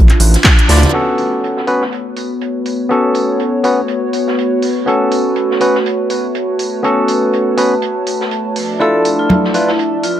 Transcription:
0.00 0.12 A1 medium
0.00 0.94 F3 medium
0.00 0.94 D4 medium
0.00 0.94 F4 medium
0.00 0.94 A5 medium
0.09 clap soft
0.09 closed hi-hat soft
0.20 0.37 A1 loud
0.20 closed hi-hat medium
0.20 open hi-hat loud
0.34 snare soft
0.34 closed hi-hat medium
0.44 kick loud
0.44 snare loud
0.44 clap loud
0.44 closed hi-hat medium
0.59 closed hi-hat medium
0.69 0.86 D2 medium
0.69 0.91 D4 medium
0.69 0.91 E4 medium
0.69 0.91 F4 medium
0.69 0.92 D5 medium
0.69 snare medium
0.69 closed hi-hat medium
0.69 open hi-hat loud
0.76 snare medium
0.76 closed hi-hat medium
0.83 snare medium
0.83 closed hi-hat medium
0.83 low conga medium
0.88 snare medium
0.88 closed hi-hat medium
0.93 10.20 A3 medium
0.93 1.64 B3 medium
0.93 9.90 B3 medium
0.93 1.65 C#4 medium
0.93 8.52 F#4 medium
0.93 1.65 F#4 medium
0.93 1.66 A4 loud
0.93 8.52 B4 medium
0.93 8.52 C#5 medium
0.93 closed hi-hat medium
1.18 closed hi-hat medium
1.18 open hi-hat loud
1.36 8.56 F#4 medium
1.44 closed hi-hat medium
1.57 snare soft
1.67 1.83 B3 medium
1.67 1.83 C#4 medium
1.67 1.83 F#4 medium
1.67 1.84 B4 medium
1.67 closed hi-hat medium
1.67 open hi-hat loud
1.81 snare soft
1.92 closed hi-hat medium
2.17 closed hi-hat medium
2.17 open hi-hat loud
2.24 5.56 C#5 medium
2.41 closed hi-hat medium
2.65 10.20 A5 medium
2.65 closed hi-hat medium
2.65 open hi-hat loud
2.89 3.61 B3 medium
2.89 3.62 C#4 medium
2.89 3.62 F#4 medium
2.89 3.62 A4 medium
2.89 closed hi-hat medium
3.14 closed hi-hat medium
3.14 open hi-hat loud
3.40 closed hi-hat medium
3.64 3.80 B3 medium
3.64 3.80 C#4 medium
3.64 3.80 F#4 medium
3.64 3.80 B4 medium
3.64 closed hi-hat medium
3.64 open hi-hat loud
3.88 closed hi-hat medium
4.13 closed hi-hat medium
4.13 open hi-hat loud
4.28 snare soft
4.38 closed hi-hat medium
4.62 open hi-hat loud
4.62 open hi-hat medium
4.86 5.58 B3 medium
4.86 5.58 C#4 medium
4.86 5.59 F#4 medium
4.86 5.59 A4 medium
4.86 closed hi-hat medium
5.12 closed hi-hat medium
5.12 open hi-hat loud
5.36 closed hi-hat medium
5.40 10.20 B4 loud
5.51 snare soft
5.60 5.76 B3 medium
5.60 5.77 C#4 medium
5.60 5.77 F#4 medium
5.60 5.77 B4 medium
5.60 closed hi-hat medium
5.60 open hi-hat loud
5.75 snare soft
5.86 closed hi-hat medium
6.10 closed hi-hat medium
6.10 open hi-hat loud
6.35 closed hi-hat medium
6.59 closed hi-hat medium
6.59 open hi-hat loud
6.83 7.55 B3 medium
6.83 7.55 C#4 medium
6.83 7.55 F#4 medium
6.83 7.56 A4 loud
6.83 closed hi-hat medium
7.08 closed hi-hat medium
7.08 open hi-hat loud
7.33 closed hi-hat medium
7.57 7.73 B3 medium
7.57 7.73 C#4 medium
7.57 7.74 F#4 medium
7.57 7.74 B4 medium
7.57 closed hi-hat medium
7.57 open hi-hat loud
7.82 closed hi-hat medium
8.07 closed hi-hat medium
8.07 open hi-hat loud
8.21 snare soft
8.31 closed hi-hat medium
8.56 10.20 F3 medium
8.56 10.20 D4 medium
8.56 10.20 D5 medium
8.56 10.20 E5 medium
8.56 open hi-hat medium
8.56 open hi-hat loud
8.79 9.51 D4 medium
8.79 9.52 E4 medium
8.79 9.52 F4 medium
8.79 9.06 A4 medium
8.79 9.52 A4 loud
8.79 closed hi-hat medium
8.85 10.20 F3 medium
8.85 10.20 E5 medium
9.05 closed hi-hat medium
9.05 open hi-hat loud
9.19 9.35 F4 medium
9.29 closed hi-hat medium
9.29 high conga loud
9.44 snare soft
9.54 9.70 D4 medium
9.54 9.70 E4 medium
9.54 9.70 F4 medium
9.54 9.70 B4 medium
9.54 closed hi-hat medium
9.54 open hi-hat loud
9.68 9.93 E4 medium
9.68 snare medium
9.79 closed hi-hat medium
10.04 10.20 F4 medium
10.04 closed hi-hat medium
10.04 open hi-hat loud

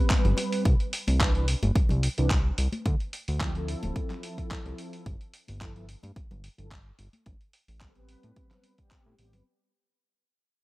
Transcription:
0.00 0.63 G3 medium
0.00 0.64 B3 medium
0.00 0.64 C4 medium
0.00 0.64 B4 loud
0.10 kick loud
0.10 clap loud
0.10 closed hi-hat medium
0.25 0.34 G1 loud
0.25 closed hi-hat soft
0.25 low conga medium
0.37 open hi-hat loud
0.37 high bongo medium
0.52 open hi-hat medium
0.65 0.75 C2 medium
0.65 kick loud
0.65 closed hi-hat medium
0.80 closed hi-hat soft
0.93 open hi-hat medium
1.07 1.55 C2 medium
1.07 open hi-hat medium
1.07 high conga medium
1.20 1.31 E3 medium
1.20 1.32 C4 medium
1.20 1.32 D4 medium
1.20 1.32 B4 medium
1.20 kick loud
1.20 clap loud
1.20 closed hi-hat medium
1.35 1.45 E3 medium
1.35 1.45 C4 medium
1.35 1.45 D4 medium
1.35 1.45 B4 medium
1.35 closed hi-hat soft
1.48 open hi-hat medium
1.63 1.72 G1 loud
1.63 closed hi-hat soft
1.63 high conga medium
1.76 1.87 C2 soft
1.76 kick loud
1.76 closed hi-hat medium
1.89 2.08 C2 medium
1.89 closed hi-hat soft
1.89 low conga medium
2.03 open hi-hat loud
2.17 2.52 C2 medium
2.17 2.27 E3 medium
2.17 2.27 C4 medium
2.17 2.27 D4 medium
2.17 2.28 B4 medium
2.17 closed hi-hat soft
2.30 kick loud
2.30 clap loud
2.30 closed hi-hat medium
2.58 2.68 C2 medium
2.58 open hi-hat loud
2.72 closed hi-hat soft
2.72 high conga medium
2.86 2.96 D2 loud
2.86 kick loud
2.86 closed hi-hat medium
3.00 closed hi-hat soft
3.13 open hi-hat medium
3.28 3.76 D2 medium
3.28 open hi-hat medium
3.40 3.52 F3 medium
3.40 3.52 C4 medium
3.40 3.52 E4 medium
3.40 3.52 G4 medium
3.40 kick loud
3.40 clap loud
3.40 closed hi-hat medium
3.54 5.04 F3 medium
3.54 5.04 C4 medium
3.54 5.04 E4 medium
3.54 5.05 A4 loud
3.54 closed hi-hat soft
3.68 open hi-hat medium
3.83 3.92 D1 loud
3.83 closed hi-hat soft
3.83 high conga medium
3.96 kick loud
3.96 closed hi-hat medium
4.10 clap soft
4.10 closed hi-hat soft
4.10 low conga medium
4.23 open hi-hat medium
4.38 kick medium
4.38 closed hi-hat soft
4.51 kick loud
4.51 clap loud
4.51 closed hi-hat medium
4.66 4.74 C2 loud
4.66 closed hi-hat soft
4.78 open hi-hat medium
4.93 open hi-hat medium
5.06 5.16 G1 medium
5.06 kick loud
5.06 closed hi-hat medium
5.21 closed hi-hat soft
5.34 open hi-hat medium
5.48 5.96 G1 medium
5.48 open hi-hat medium
5.48 high conga soft
5.60 5.72 F3 medium
5.60 5.72 B3 medium
5.60 5.72 E4 medium
5.60 5.72 A4 medium
5.60 kick loud
5.60 clap loud
5.60 closed hi-hat medium
5.75 5.85 F3 medium
5.75 5.85 B3 medium
5.75 5.85 E4 medium
5.75 5.85 A4 medium
5.75 closed hi-hat soft
5.89 open hi-hat medium
6.03 6.12 G2 loud
6.03 closed hi-hat medium
6.03 high conga medium
6.16 6.28 G1 soft
6.16 kick loud
6.16 closed hi-hat medium
6.31 6.49 G1 medium
6.31 closed hi-hat soft
6.31 low conga medium
6.44 open hi-hat medium
6.58 6.92 G1 medium
6.58 6.68 F3 medium
6.58 6.68 B3 medium
6.58 6.68 E4 medium
6.58 6.68 A4 medium
6.58 closed hi-hat soft
6.71 kick loud
6.71 clap loud
6.71 closed hi-hat medium
6.99 7.09 G1 medium
6.99 open hi-hat medium
7.13 closed hi-hat soft
7.13 high conga medium
7.26 7.36 A1 medium
7.26 kick loud
7.26 closed hi-hat medium
7.41 closed hi-hat soft
7.53 open hi-hat medium
7.68 8.16 A1 medium
7.68 open hi-hat medium
7.81 7.92 G3 medium
7.81 7.92 B3 medium
7.81 7.93 C4 medium
7.81 7.93 A4 medium
7.81 kick loud
7.81 clap loud
7.81 closed hi-hat medium
7.95 8.75 G3 medium
7.95 8.75 B3 medium
7.95 8.76 C4 medium
7.95 8.76 B4 loud
7.95 closed hi-hat soft
8.09 open hi-hat medium
8.23 8.32 A2 loud
8.23 closed hi-hat soft
8.23 high conga medium
8.36 kick loud
8.36 closed hi-hat medium
8.51 clap soft
8.51 closed hi-hat soft
8.51 low conga medium
8.64 open hi-hat medium
8.78 9.15 G3 medium
8.78 9.15 B3 medium
8.78 9.16 C4 medium
8.78 9.16 G4 loud
8.78 kick medium
8.78 closed hi-hat soft
8.91 kick loud
8.91 clap loud
8.91 closed hi-hat medium
9.06 9.15 A2 loud
9.18 9.35 A1 medium
9.18 9.31 G3 medium
9.18 9.31 B3 medium
9.18 9.31 C4 medium
9.18 9.31 G4 medium
9.18 open hi-hat medium
9.32 9.42 G1 medium
9.32 9.43 G3 medium
9.32 9.43 B3 medium
9.32 9.43 C4 medium
9.32 9.43 B4 medium
9.32 open hi-hat medium
9.32 low conga medium

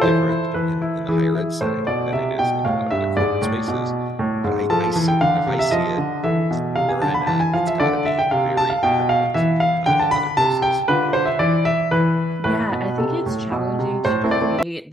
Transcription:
0.01 0.28 E3 medium
0.01 0.27 E4 soft
0.01 1.04 A4 soft
0.01 0.51 C5 medium
0.29 0.55 E4 soft
0.54 0.81 E3 soft
0.54 1.34 B4 medium
0.82 1.07 E4 soft
1.09 1.34 E3 medium
1.09 1.34 E4 soft
1.09 1.57 G#4 soft
1.35 1.60 E4 soft
1.61 1.86 A2 soft
1.61 3.13 A4 soft
1.61 1.84 C5 medium
1.87 2.12 B2 soft
1.87 2.10 D5 medium
2.13 2.38 C3 soft
2.13 2.36 E5 medium
2.39 2.64 B2 medium
2.39 2.62 G5 medium
2.65 2.89 A2 medium
2.65 2.88 F5 medium
2.91 3.15 G2 soft
2.91 3.16 E5 medium
3.17 3.41 G#2 medium
3.17 4.66 G#4 soft
3.17 4.41 D5 medium
3.42 3.66 A2 medium
3.68 4.05 B2 medium
4.19 4.43 A2 medium
4.44 4.69 G#2 medium
4.70 4.94 F3 medium
4.70 5.69 A4 soft
4.70 4.93 A5 medium
4.96 5.20 E3 medium
5.08 5.21 G5 medium
5.21 5.45 D3 medium
5.21 5.59 F5 medium
5.47 5.71 C3 soft
5.59 5.72 E5 medium
5.71 5.97 F3 medium
5.71 6.20 D#5 medium
5.98 6.23 D3 soft
6.24 6.49 E3 soft
6.24 7.24 A4 soft
6.24 6.55 E5 medium
6.51 6.75 B2 soft
6.76 7.01 C3 soft
6.76 6.89 F5 medium
6.89 7.02 G#5 medium
7.02 7.27 D3 soft
7.02 7.15 A5 medium
7.14 7.28 B5 medium
7.27 7.53 E3 soft
7.27 7.41 A5 medium
7.40 7.54 G#5 medium
7.53 7.79 F3 soft
7.53 7.67 F5 medium
7.67 7.80 E5 medium
7.80 8.18 D3 medium
7.80 8.80 A4 soft
7.80 8.06 D5 medium
8.06 8.19 E5 medium
8.19 8.32 G5 medium
8.31 8.69 C3 medium
8.31 8.55 F5 medium
8.57 8.71 A5 medium
8.70 8.83 F5 medium
8.83 9.21 B2 medium
8.83 9.07 G5 medium
9.09 9.25 F5 medium
9.34 9.72 E3 medium
9.34 10.34 B4 soft
9.34 9.61 E5 medium
9.60 9.76 F5 medium
9.86 10.24 D3 medium
9.86 9.99 G5 medium
10.00 10.12 A5 medium
10.11 10.35 B5 medium
10.37 10.75 C3 medium
10.37 10.63 A5 medium
10.62 10.78 G5 medium
10.88 11.26 D3 medium
10.88 11.36 F4 soft
10.88 11.12 B4 medium
11.13 11.27 C5 medium
11.26 11.39 E5 medium
11.39 11.77 E3 medium
11.39 11.66 D5 medium
11.65 11.92 E5 medium
11.91 12.30 E3 medium
11.91 12.42 B4 medium
12.44 12.71 A2 medium
12.44 14.02 E4 soft
12.44 12.95 B4 medium
12.72 12.98 B2 soft
12.98 13.25 C3 soft
12.98 13.79 A4 soft
13.26 13.52 A2 soft
13.52 13.78 B2 medium
13.79 14.04 C3 soft
14.05 14.23 A2 medium
14.05 14.21 C5 medium
14.24 14.36 A3 soft
14.24 14.36 C4 soft
14.24 14.37 E4 soft
14.31 14.58 D5 medium
14.41 14.54 A3 soft
14.41 14.54 C4 soft
14.41 14.54 E4 soft
14.59 14.63 A3 soft
14.59 14.63 E5 medium

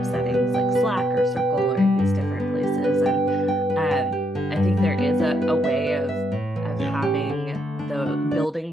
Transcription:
0.00 1.95 B2 medium
0.00 0.94 G3 soft
0.00 0.34 B3 soft
0.14 1.37 G4 soft
0.34 0.74 B4 soft
0.54 0.86 G5 medium
0.75 1.16 B4 soft
0.97 1.35 G5 soft
1.17 2.00 B4 soft
1.37 1.99 G5 soft
1.57 1.99 G4 soft
1.77 1.99 G3 soft
1.99 4.52 G2 medium
2.21 3.49 D3 soft
2.40 3.69 B3 soft
2.63 3.05 G4 soft
2.84 3.26 B4 medium
3.06 3.40 G5 medium
3.27 3.68 B4 soft
3.48 3.90 G5 soft
3.70 4.56 B4 soft
3.91 4.56 G5 soft
4.12 4.56 G4 soft
4.35 4.57 D3 soft
4.56 6.29 G2 medium
4.77 6.10 G3 soft
4.98 6.33 B3 soft
5.20 5.63 E4 soft
5.42 5.85 B4 soft
5.64 6.01 E5 medium
5.86 6.33 B4 soft
6.09 6.33 E5 soft
6.32 7.27 A2 soft
6.56 7.29 E3 soft
6.80 7.30 C#4 soft
7.02 7.29 G4 medium
7.29 8.46 D3 soft
7.55 8.46 A3 soft
7.79 8.46 D4 soft
8.06 8.46 F#4 soft
8.31 8.46 D5 soft

